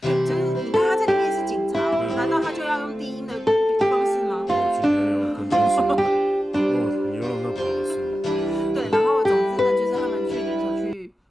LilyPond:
<<
  \new Staff \with { instrumentName = "Nylon-string guitar" } { \time 4/4 \key c \major \tempo 4 = 88 r4 a'8 g'4 e'16 e'8. r8 | r4 a'8 g'4 f'8 d'8. r16 | \tuplet 3/2 { f'4 g'8~ } g'16 r16 d'2 r8 | r4 a'8 g'8 b'4 r4 | }
  \new Staff \with { instrumentName = "Steel-string acoustic guitar" } { \time 4/4 \key c \major <c e g c' e' c''>8. <g c' e' c''>8. <g c' e' c''>4 <g c' e' c''>8 <g c' e' c''>8 <d a c' f' a'>8~ | <d a c' f' a'>8. <c' f' a'>8. <a c' f' a'>4 <a c' f' a'>8 <a c' f' a'>4 | <g d' f' c''>8. <d' f' c''>8. <g d' f' c''>4 <g d' f' c''>8 <g d' f' c''>4 | <e g d' e' b'>8. <d' e' b'>8. <g d' e' b'>4 <g d' e' b'>8 <g d' e' b'>4 | }
>>